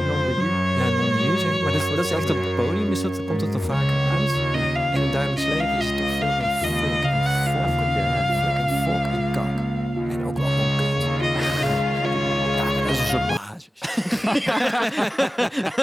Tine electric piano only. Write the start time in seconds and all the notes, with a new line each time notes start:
Already playing: C#3 G#3 C#4 F4
0.37 F#3
0.80 A#4
1.21 F#4
1.63 A#4
2.04 F#4
2.47 A#4
2.88 C#4
3.30 A#4
3.70 C#3
4.12 F4
4.54 C#4
4.96 F4
5.37 C#4
5.78 F4
6.20 G#3
6.62 F4
7.04 C#3
7.46 F4
7.87 C#4
8.29 F4
8.71 C#4
9.13 F4
9.54 A#3
9.96 F4
10.37 C#3
10.80 G#4
11.21 F4
11.63 G#4
12.04 F4
12.46 G#4
12.87 G#3
13.28 G#4